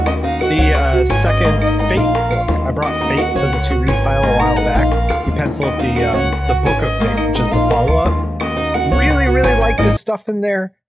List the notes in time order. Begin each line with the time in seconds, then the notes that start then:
Already playing: D#2
0.06 D#3 A#3 C#4 F#4 D#5, high bongo, claves
0.23 A#3 C#4 D#4 F#4 F5, high bongo
0.40 D#3 A#3 C#4 F#4 F#5, high bongo, claves
0.57 C#2 A#3 C#4 F#4 C#5 F#5
0.75 muted nylon-string guitar stroke, high bongo
0.93 F#4, high bongo
1.10 G#1 F#3 B3 C#4 F#4 G#5, high bongo, low bongo, claves
1.28 D#5, high bongo
1.44 G#3 A#3 D#4 A#4, high bongo
1.61 A#3 D#4 A#4 D#5, high bongo, claves
1.79 G#3 A#3 D#4 A#4 D#5, high bongo
1.96 A#1 A#3 D#4 F4 A#4 F5
2.15 A#4, high bongo
2.31 F4, claves
2.48 D#2 F3 G#3 D4 F4, high bongo, low bongo
2.66 high bongo
2.82 D#3 A#3 C#4 F#4 D#5, high bongo, claves
3.00 A#3 C#4 D#4 F#4, high bongo
3.17 D#3 A#3 C#4 F#4 F#5, high bongo, claves
3.35 C#2 A#3 C#4 F#4 C#5 F#5
3.53 muted nylon-string guitar stroke, high bongo
3.70 F#4, high bongo
3.87 G#1 F#3 B3 C#4 F#4 G#5, high bongo, low bongo, claves
4.06 G#5, high bongo
4.22 G#3 A#3 D#4 A#4, high bongo
4.39 A#3 D#4 A#4 A#5, high bongo, claves
4.56 G#3 A#3 D#4 A#4 F#5, high bongo
4.74 A#1 A#3 D#4 F4 A#4 F5
4.91 A#4, muted nylon-string guitar stroke, high bongo
5.09 D2 F4, high bongo, claves
5.26 D#2 F3 G#3 D4 F4
5.46 low bongo
5.62 D#3 A#3 C#4 F#4 D#5, high bongo, claves
5.78 A#3 C#4 D#4 F#4 F5, high bongo
5.96 D#3 A#3 C#4 F#4 F#5, high bongo, claves
6.13 C#2 A#3 C#4 F#4 C#5 F#5
6.31 muted nylon-string guitar stroke, high bongo
6.49 F#4, high bongo
6.65 G#1 F#3 B3 C#4 F#4 G#5, high bongo, low bongo, claves
6.82 D#5, high bongo
7.00 G#3 A#3 D#4 A#4, high bongo
7.17 A#3 D#4 A#4 D#5, high bongo, claves
7.35 G#3 A#3 D#4 A#4 D#5, high bongo
7.51 A#1 A#3 D#4 F4 A#4 F5
7.69 A#4, muted nylon-string guitar stroke, high bongo
7.87 D2 F4, claves
8.05 D#2 F3 G#3 D4 F4, high bongo, low bongo
8.23 high bongo
8.40 D#3 A#3 C#4 F#4 D#5, high bongo, claves
8.57 A#3 C#4 D#4 F#4, high bongo
8.74 D#3 A#3 C#4 F#4 F#5, high bongo, claves
8.92 C#2 A#3 C#4 F#4 C#5 F#5
9.09 muted nylon-string guitar stroke, high bongo
9.26 F#4, high bongo
9.43 G#1 F#3 B3 C#4 F#4 G#5, high bongo, low bongo, claves
9.61 G#5, high bongo
9.78 G#1 G#3 A#3 D#4 G#4 D#5, low bongo, claves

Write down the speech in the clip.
the uh, second Fate book. I brought Fate to the two read pile a while back. He penciled the um, the Book of Fate, which is the follow up. Hmm. Really, really liked his stuff in there.